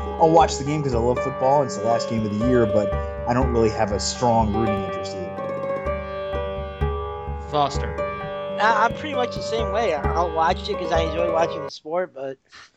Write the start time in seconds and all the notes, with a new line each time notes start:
Already playing: G2 D3 G3 B4 D5
0.02 G3
0.06 G#4
0.11 G#4
0.19 G#4
0.25 G#4
0.31 G#4
0.38 G#4, tabla tin, tabla ge
0.46 G#4
0.51 G#4
0.58 G2
0.66 tabla na
0.92 B4, tabla tin, tabla ge
1.13 D3 D5
1.19 tabla na
1.43 tabla na
1.68 G3
1.86 D5
1.91 C#5, tabla te
2.06 tabla te
2.18 tabla ke
2.22 G3
2.30 tabla te
2.41 D5, tabla na, tabla ge
2.47 D5
2.55 D5
2.63 D5
2.67 D5, tabla te
2.75 G2 D5
2.82 D5
2.92 B4, tabla na, tabla ge
3.17 tabla ge
3.29 D3
3.42 G#4, tabla na, tabla ge
3.83 G3
3.91 tabla tin, tabla ge
4.15 tabla na
4.34 G3
4.40 tabla tin, tabla ge
4.54 G4
4.65 D5, tabla na
4.77 tabla ke
4.89 G2, tabla na
5.37 D3 C#5, tabla na
5.44 C#5
5.49 C#5
5.57 C#5
5.63 C#5
5.69 C#5
5.76 C#5
5.85 D5, tabla na, tabla ge
5.93 G3
6.33 B4, tabla na, tabla ge
6.45 G3
6.57 tabla ge
6.81 G#4, tabla na, tabla ge
6.97 G2
7.27 tabla tin, tabla ge
7.47 D3
7.52 tabla na
7.75 B4, tabla tin, tabla ge
7.98 G3 D5
8.21 tabla na
8.49 G3
8.67 C#5, tabla te
8.78 tabla te
8.90 tabla ke
8.98 G2, tabla te
9.13 D5, tabla te
9.24 tabla te
9.36 tabla ke
9.48 D3, tabla te
9.58 B4, tabla na, tabla ge
9.81 tabla te
9.97 G3
10.04 G#4, tabla na, tabla ge
10.46 G3, tabla tin, tabla ge
10.72 C#5, tabla na
10.84 B4
10.95 G2 D5, tabla tin, tabla ge
11.06 D#5
11.19 D5
11.28 C#5
11.39 B4, tabla na
11.44 D3